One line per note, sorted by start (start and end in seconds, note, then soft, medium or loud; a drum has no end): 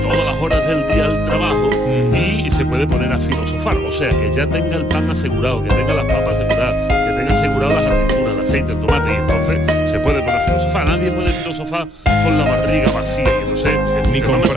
0.00 0.89 G#1 medium
0.00 2.20 G#2 medium
0.00 1.25 D#3 medium
0.00 1.32 G#3 medium
0.00 1.71 C4 medium
0.00 0.13 D#4 soft
0.00 1.33 D#4 medium
0.00 1.34 C5 medium
0.10 1.32 D#4 medium
0.10 0.53 C5 medium
0.10 cross-stick medium
0.10 shaker medium
0.33 shaker medium
0.50 2.20 G#4 medium
0.50 0.88 D#5 medium
0.50 kick medium
0.73 shaker soft
0.89 2.08 G#1 medium
0.89 2.20 G#3 medium
0.89 1.32 D#5 medium
0.89 kick medium
0.89 shaker medium
1.13 shaker soft
1.29 2.12 G#3 medium
1.29 2.12 D#4 medium
1.29 3.31 D#4 medium
1.29 1.52 C5 medium
1.34 2.13 C5 medium
1.50 2.07 G#4 medium
1.50 shaker soft
1.72 2.20 C4 medium
1.72 cross-stick medium
1.72 shaker medium
1.92 shaker soft
2.11 2.49 D#2 medium
2.11 2.52 D#3 medium
2.11 2.75 G3 medium
2.11 2.76 F4 medium
2.11 2.76 D#5 medium
2.11 shaker soft
2.32 shaker medium
2.52 3.08 D#2 medium
2.52 6.03 D#3 medium
2.52 kick loud
2.52 shaker medium
2.72 shaker medium
2.90 4.08 G3 medium
2.90 4.89 A#3 medium
2.90 4.08 F4 medium
2.90 4.09 D#5 medium
2.90 kick medium
2.90 shaker soft
3.12 4.07 D#2 medium
3.12 shaker soft
3.31 4.50 D#4 medium
3.31 cross-stick medium
3.31 shaker medium
3.52 shaker medium
3.71 5.29 G4 medium
3.71 kick medium
3.92 shaker soft
4.11 4.87 D#2 medium
4.11 5.78 F3 medium
4.11 kick medium
4.11 shaker medium
4.32 shaker soft
4.50 5.38 G3 medium
4.50 6.49 D#4 medium
4.50 5.39 F4 medium
4.50 5.39 D#5 medium
4.71 shaker soft
4.90 5.27 F2 medium
4.90 5.78 A#3 medium
4.90 cross-stick medium
4.90 shaker medium
5.11 shaker soft
5.30 5.67 G1 medium
5.30 5.78 G4 medium
5.51 shaker medium
5.69 6.26 G#1 medium
5.69 8.56 G#2 medium
5.69 6.00 C4 medium
5.69 6.00 G#4 medium
5.69 5.90 C5 medium
5.69 6.00 D#5 medium
5.69 kick loud
5.69 shaker medium
5.89 6.08 C#5 medium
5.89 shaker soft
6.09 7.26 C4 medium
6.09 8.08 C4 medium
6.09 7.27 G#4 medium
6.09 6.48 D#5 medium
6.09 7.27 F5 medium
6.09 kick medium
6.30 7.26 G#1 medium
6.30 shaker soft
6.49 7.69 D#4 medium
6.49 6.87 D#5 medium
6.49 cross-stick medium
6.49 shaker medium
6.70 shaker medium
6.90 8.57 G#4 medium
6.90 7.29 F5 medium
6.90 kick medium
7.10 shaker soft
7.29 8.45 G#1 medium
7.29 8.57 G#3 medium
7.29 7.71 F5 medium
7.29 kick medium
7.29 shaker medium
7.51 shaker soft
7.68 8.48 C4 medium
7.68 9.67 D#4 medium
7.68 8.49 G#4 medium
7.68 7.90 D#5 medium
7.68 8.49 D#5 medium
7.89 8.45 C5 medium
7.89 shaker soft
8.09 8.57 C4 medium
8.09 cross-stick loud
8.09 shaker medium
8.29 shaker soft
8.49 8.86 D#2 medium
8.49 8.88 D#3 medium
8.49 9.12 G3 medium
8.49 9.13 F4 medium
8.49 9.13 D#5 medium
8.69 shaker medium
8.88 9.44 D#2 medium
8.88 11.85 D#3 medium
8.88 9.09 A#4 medium
8.88 kick loud
8.88 shaker medium
9.09 9.29 C5 medium
9.09 shaker soft
9.28 10.45 G3 medium
9.28 11.35 A#3 medium
9.28 10.45 F4 medium
9.28 9.70 C#5 medium
9.28 10.46 D#5 medium
9.28 kick medium
9.28 shaker soft
9.48 10.43 D#2 medium
9.48 shaker soft
9.68 10.87 D#4 medium
9.68 10.29 D#5 medium
9.68 cross-stick loud
9.68 shaker medium
9.88 shaker medium
10.08 11.35 G4 medium
10.08 kick medium
10.28 11.63 F5 medium
10.28 shaker soft
10.47 11.23 D#2 medium
10.47 11.35 F3 medium
10.47 kick medium
10.47 shaker medium
10.68 shaker soft
10.87 11.27 G3 medium
10.87 11.85 D#4 medium
10.87 11.27 F4 medium
10.87 11.28 D#5 medium
10.87 kick medium
11.07 shaker soft
11.27 kick loud
11.27 crash medium
12.06 12.62 G#1 medium
12.06 13.64 G#2 medium
12.06 13.23 G#3 medium
12.06 13.23 D#4 medium
12.06 13.24 C5 medium
12.06 12.43 F5 loud
12.06 kick loud
12.06 crash medium
12.27 12.65 C4 medium
12.27 shaker medium
12.46 12.86 D#4 medium
12.46 13.28 D#5 medium
12.66 13.61 G#1 medium
12.66 13.05 C4 medium
12.66 shaker soft
12.86 14.04 D#4 medium
12.86 snare medium
12.86 shaker medium
13.05 13.44 C4 medium
13.05 shaker medium
13.25 14.55 G#4 medium
13.25 13.34 C5 medium
13.25 kick medium
13.25 snare soft
13.25 shaker medium
13.45 13.84 C4 medium
13.45 shaker soft
13.64 14.55 G#1 loud
13.64 14.55 G#2 medium
13.64 14.55 C5 medium
13.64 shaker medium
13.85 14.24 C4 medium
13.85 shaker soft
14.04 14.43 D#4 medium
14.04 kick medium
14.04 shaker soft
14.25 14.55 C4 medium
14.25 shaker soft
14.44 14.55 D#4 medium
14.44 snare loud
14.44 shaker medium